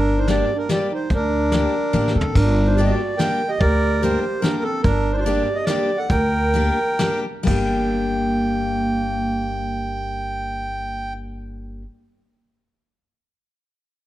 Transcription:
Already playing: upright bass G1, clarinet D4, accordion D4 A#4
0.18 clarinet D#4, accordion C5
0.28 steel-string acoustic guitar G3 A#3 D4 G4, clarinet G4, accordion D5, snare, closed hi-hat
0.55 clarinet D4, accordion A#4
0.69 steel-string acoustic guitar G3 A#3 D4 G4, clarinet G4, accordion D5, snare, closed hi-hat
0.91 clarinet D#4, accordion C5
1.10 upright bass D2, clarinet D4, accordion D4, kick, closed hi-hat
1.14 accordion A#4
1.52 steel-string acoustic guitar G3 A#3 D4 G4, snare, closed hi-hat
1.93 upright bass A1, steel-string acoustic guitar G3 A#3 D4 G4, high tom
2.08 snare
2.15 upright bass G1, clarinet C4, accordion A4
2.21 floor tom
2.34 upright bass G1, clarinet D4, accordion D4 A#4, kick, crash
2.66 clarinet D#4, accordion C5
2.75 steel-string acoustic guitar G3, clarinet G4, accordion D5, closed hi-hat
2.79 steel-string acoustic guitar A#3 D4 G4
2.84 clarinet G4, accordion D#5
2.90 clarinet F#4, accordion D5
3.17 steel-string acoustic guitar G3 A#3 D4, clarinet A#4, accordion G5, snare, closed hi-hat
3.21 steel-string acoustic guitar G4
3.49 clarinet G4, accordion D#5
3.59 upright bass D2, clarinet G4, accordion A#4 D5, kick, closed hi-hat
4.01 steel-string acoustic guitar G3 A#3 D4 G4, clarinet G4, accordion C5, closed hi-hat
4.41 steel-string acoustic guitar G3 A#3 D4 G4, clarinet D4, accordion A#4, snare, closed hi-hat
4.63 clarinet C4, accordion A4
4.83 upright bass G1, clarinet D4, accordion D4 A#4, kick, closed hi-hat
5.13 clarinet D#4, accordion C5
5.17 clarinet D#4 F#4, accordion C5 D5
5.24 steel-string acoustic guitar G3 A#3 D4, clarinet G4, accordion D5, closed hi-hat
5.28 steel-string acoustic guitar G4
5.55 clarinet G4, accordion D#5
5.64 steel-string acoustic guitar G3, clarinet G4, accordion D5, snare, closed hi-hat
5.68 steel-string acoustic guitar A#3 D4 G4
5.98 clarinet A4, accordion F#5
6.09 upright bass D2, clarinet A#4, accordion A#4 G5, kick, closed hi-hat
6.53 steel-string acoustic guitar G3 A#3 D4 G4, closed hi-hat
6.99 steel-string acoustic guitar G3 A#3 D4 G4, snare, closed hi-hat
7.43 upright bass G1, steel-string acoustic guitar G3 A#3, accordion G5, kick, crash
7.48 clarinet A#3, steel-string acoustic guitar D4 G4

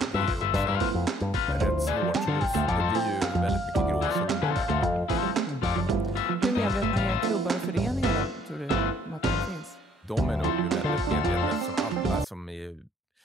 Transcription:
Already playing: clav F3 A3 B3 E4
0.01 muted picked electric bass stroke, snare, clap, closed hi-hat
0.14 picked electric bass G2, clean electric guitar F4 B4 E5
0.28 kick, open hi-hat
0.41 picked electric bass G1, clean electric guitar F4 B4 E5, closed hi-hat
0.54 picked electric bass G2, clean electric guitar F4 B4 E5, kick, closed hi-hat
0.67 picked electric bass G2, clean electric guitar F4 B4 F5
0.80 clav F3 A3 B3 E4, kick, open hi-hat
0.94 picked electric bass F2
1.07 snare, clap, closed hi-hat
1.21 picked electric bass G2, closed hi-hat
1.34 clean electric guitar F4 B4 F5, kick, open hi-hat
1.48 picked electric bass C#2
1.60 picked electric bass D2, clav E3 A3 C4 E4, clean electric guitar G3, analog synth lead C5, kick, closed hi-hat
1.68 clav F3
1.87 clean electric guitar F4 A4 C5, analog synth lead D5, muted clean electric guitar stroke, closed hi-hat
2.02 clean electric guitar F3
2.14 clean electric guitar G3, analog synth lead A5, muted picked electric bass stroke, snare, clap, closed hi-hat
2.27 picked electric bass D3, clean electric guitar F4 A4 C5, muted clean electric guitar stroke
2.40 analog synth lead G5, kick, open hi-hat
2.54 picked electric bass D2, clean electric guitar A3 F4 A4 C5, closed hi-hat
2.67 picked electric bass F2, clean electric guitar F4 A4 D5, analog synth lead A5, kick, closed hi-hat
2.80 clean electric guitar F4 A4 C5
2.95 clav F3 A3 C4 E4, clean electric guitar A3, analog synth lead G5, open hi-hat
3.21 analog synth lead F5, muted clean electric guitar stroke, muted picked electric bass stroke, snare, clap, closed hi-hat
3.35 picked electric bass F2, clean electric guitar F3, closed hi-hat
3.48 clean electric guitar G3, analog synth lead F5, kick, open hi-hat
3.75 picked electric bass D2, clav F3 A3 C4 E4, clean electric guitar G3, analog synth lead D5, kick, closed hi-hat
4.01 clean electric guitar F4 A4 C5, analog synth lead D5, muted clean electric guitar stroke, closed hi-hat
4.15 clean electric guitar F3
4.28 clean electric guitar G3, analog synth lead F5, muted picked electric bass stroke, snare, clap, closed hi-hat
4.42 picked electric bass D3, clean electric guitar F4 A4 C5
4.56 muted clean electric guitar stroke, kick, open hi-hat
4.68 picked electric bass D2, clean electric guitar A3 F4 A4 C5, closed hi-hat
4.82 picked electric bass F2, clean electric guitar F3, kick, closed hi-hat
4.96 muted clean electric guitar stroke
5.08 clav E3 F3 A3 C4, clean electric guitar F4 A4 C5, kick, open hi-hat
5.23 clean electric guitar G3
5.36 clean electric guitar A3, snare, clap, closed hi-hat
5.49 closed hi-hat
5.62 picked electric bass F2, clean electric guitar F4 A4 D5, muted clean electric guitar stroke, kick, open hi-hat
5.76 picked electric bass F#1, clean electric guitar F3
5.89 picked electric bass G1, clav F3 A3 B3 E4, clean electric guitar G3, kick, closed hi-hat
6.15 clean electric guitar F4 B4 E5, muted clean electric guitar stroke, closed hi-hat
6.29 clean electric guitar F3
6.42 clean electric guitar G3, muted picked electric bass stroke, snare, clap, closed hi-hat
6.55 picked electric bass G2, clean electric guitar F4 B4 E5, muted clean electric guitar stroke
6.70 kick, open hi-hat
6.82 picked electric bass G1, clean electric guitar A3 F4 B4 E5, closed hi-hat
6.96 picked electric bass A1, clean electric guitar F4 B4 F5, kick, closed hi-hat
7.09 clean electric guitar F4 B4 E5
7.23 clav F3 A3 B3 D4, clean electric guitar A3, open hi-hat
7.30 clav E4
7.50 muted clean electric guitar stroke, snare, clap, closed hi-hat
7.63 clean electric guitar F3, closed hi-hat
7.77 picked electric bass A1, clean electric guitar G3, kick, open hi-hat
7.90 picked electric bass F#1
8.03 picked electric bass G1, clav F3 A3 B3, clean electric guitar F4 B4 E5, kick, snare, crash
8.10 clav E4
8.69 picked electric bass G1, clav F3 A3 B3, clean electric guitar F4 B4 E5, kick, snare
8.78 clav E4
9.23 picked electric bass G1, clav F3 D4, clean electric guitar F4 B4 F5, kick, snare, crash
10.17 picked electric bass D2, clean electric guitar G3, string machine D5 A5 C6 E6, kick, closed hi-hat
10.43 clav F3 C4 E4, clean electric guitar F4 A4 C5, muted clean electric guitar stroke, closed hi-hat
10.58 clean electric guitar F3
10.71 clean electric guitar G3, clav F4, muted picked electric bass stroke, snare, clap, closed hi-hat
10.84 picked electric bass D3, clean electric guitar F4 A4 C5, muted clean electric guitar stroke
10.89 clav F4
10.98 kick, open hi-hat
11.07 picked electric bass D2, clav D4, clean electric guitar C5
11.11 clean electric guitar A3 F4 A4, closed hi-hat
11.24 picked electric bass F2, clean electric guitar F4 A4 D5, clav F4, kick, closed hi-hat
11.37 clean electric guitar F4 A4 C5
11.43 clav D4
11.51 clean electric guitar A3, open hi-hat
11.61 clav C4
11.78 clav D4, muted clean electric guitar stroke, snare, clap, closed hi-hat
11.91 clean electric guitar F3, closed hi-hat
11.96 clav C4
12.05 picked electric bass F2, clean electric guitar G3, kick, open hi-hat
12.14 picked electric bass C#2, clav D4

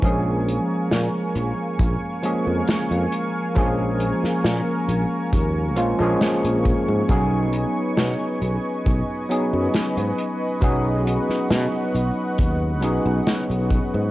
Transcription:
Already playing: analog synth pad G#5 C#6
0.02 fretless electric bass A#1, tine electric piano F3 G#3 A#3 C#4 G#4, analog synth pad A#4 F5, kick, closed hi-hat
0.48 closed hi-hat
0.91 fretless electric bass A#2, snare, closed hi-hat
1.35 fretless electric bass A#1, closed hi-hat
1.79 fretless electric bass A#1, kick, closed hi-hat
2.23 tine electric piano F3 G#3 A#3 C#4 G#4, closed hi-hat
2.47 fretless electric bass F2
2.68 snare, closed hi-hat
2.91 fretless electric bass F2, closed hi-hat
3.12 closed hi-hat
3.55 fretless electric bass A#1, tine electric piano F3 G#3 A#3 C#4 G#4, kick, closed hi-hat
4.00 closed hi-hat
4.23 muted fretless electric bass stroke, snare
4.44 fretless electric bass A#2, snare, closed hi-hat
4.88 fretless electric bass A#1, closed hi-hat
5.33 fretless electric bass D#2, kick, closed hi-hat
5.76 fretless electric bass A#1, tine electric piano F3 G#3 A#3 C#4 F4, closed hi-hat
5.99 fretless electric bass A#1, tine electric piano F3 G#3 A#3 C#4 G#4
6.21 snare, closed hi-hat
6.44 fretless electric bass A#1, closed hi-hat
6.65 kick, closed hi-hat
6.88 fretless electric bass G#2
7.08 fretless electric bass B1, tine electric piano F#3 B3 C#4 D#4 G#4, analog synth pad B4 D#5, kick, closed hi-hat
7.53 closed hi-hat
7.97 fretless electric bass B2, snare, closed hi-hat
8.42 fretless electric bass B1, closed hi-hat
8.86 fretless electric bass B1, kick, closed hi-hat
9.29 tine electric piano F#3 B3 C#4 D#4 G#4, closed hi-hat
9.53 fretless electric bass F#2
9.74 snare, closed hi-hat
9.97 fretless electric bass G#2, closed hi-hat
10.18 closed hi-hat
10.61 fretless electric bass B1, tine electric piano F#3 B3 C#4 D#4 G#4, analog synth pad F#5, kick, closed hi-hat
11.07 closed hi-hat
11.29 muted fretless electric bass stroke, snare
11.50 fretless electric bass B2, snare, closed hi-hat
11.95 fretless electric bass B1, closed hi-hat
12.38 fretless electric bass D#2, kick, closed hi-hat
12.81 fretless electric bass B1, tine electric piano F#3 B3 C#4 D#4 G#4, closed hi-hat
13.06 fretless electric bass B1
13.27 snare, closed hi-hat
13.50 fretless electric bass B1, closed hi-hat
13.70 kick, closed hi-hat
13.94 fretless electric bass G#2

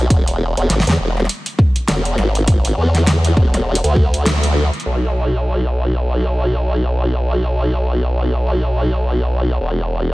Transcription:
0.10 wobble bass E1, kick, closed hi-hat
0.28 closed hi-hat
0.57 wobble bass E1, closed hi-hat
0.70 wobble bass G#1, snare, closed hi-hat
0.80 snare
0.87 wobble bass E2, snare, closed hi-hat
1.00 wobble bass E1
1.17 snare
1.20 snare
1.25 snare
1.29 closed hi-hat
1.46 closed hi-hat
1.59 kick
1.76 closed hi-hat
1.88 wobble bass E1, snare, closed hi-hat
2.05 closed hi-hat
2.18 wobble bass G#1, snare
2.35 closed hi-hat
2.48 kick, closed hi-hat
2.65 closed hi-hat
2.78 wobble bass E2
2.95 snare, closed hi-hat
3.07 snare, closed hi-hat
3.25 closed hi-hat
3.37 wobble bass E1, kick
3.54 snare, closed hi-hat
3.75 closed hi-hat
3.84 wobble bass D2, closed hi-hat
3.96 kick
4.14 closed hi-hat
4.26 snare, closed hi-hat
4.43 closed hi-hat
4.73 closed hi-hat
4.80 closed hi-hat
4.86 wobble bass B1, closed hi-hat, crash
4.95 closed hi-hat
9.61 wobble bass E1

